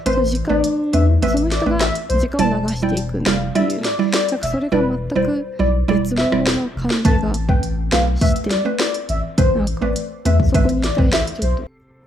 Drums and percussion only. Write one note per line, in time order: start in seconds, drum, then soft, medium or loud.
0.06 closed hi-hat medium
0.35 closed hi-hat medium
0.64 closed hi-hat medium
0.93 closed hi-hat medium
1.23 closed hi-hat medium
1.37 closed hi-hat medium
1.52 snare medium
1.52 closed hi-hat medium
1.80 cross-stick medium
1.80 snare loud
1.80 closed hi-hat medium
1.95 closed hi-hat medium
2.10 closed hi-hat medium
2.39 closed hi-hat medium
2.68 closed hi-hat medium
2.97 closed hi-hat medium
3.26 cross-stick medium
3.26 snare loud
3.26 closed hi-hat medium
3.55 closed hi-hat medium
3.70 closed hi-hat medium
3.85 snare medium
3.85 closed hi-hat medium
4.13 cross-stick medium
4.13 snare loud
4.13 closed hi-hat medium
4.29 closed hi-hat medium
4.43 closed hi-hat medium
6.18 snare medium
6.32 cross-stick medium
6.46 cross-stick medium
6.46 snare loud
6.90 snare medium
7.05 kick loud
7.05 closed hi-hat medium
7.34 closed hi-hat medium
7.49 kick medium
7.63 closed hi-hat medium
7.92 cross-stick medium
7.92 snare loud
7.92 closed hi-hat medium
8.21 kick loud
8.21 closed hi-hat medium
8.36 closed hi-hat medium
8.51 snare medium
8.51 closed hi-hat medium
8.79 cross-stick medium
8.79 snare loud
8.79 closed hi-hat medium
8.94 closed hi-hat medium
9.09 closed hi-hat medium
9.38 kick loud
9.38 closed hi-hat medium
9.67 closed hi-hat medium
9.96 closed hi-hat medium
10.25 closed hi-hat medium
10.40 kick medium
10.54 kick loud
10.54 closed hi-hat medium
10.69 closed hi-hat medium
10.84 snare medium
10.84 closed hi-hat medium
10.98 kick loud
11.12 cross-stick medium
11.12 snare loud
11.12 closed hi-hat medium
11.27 closed hi-hat medium
11.42 closed hi-hat medium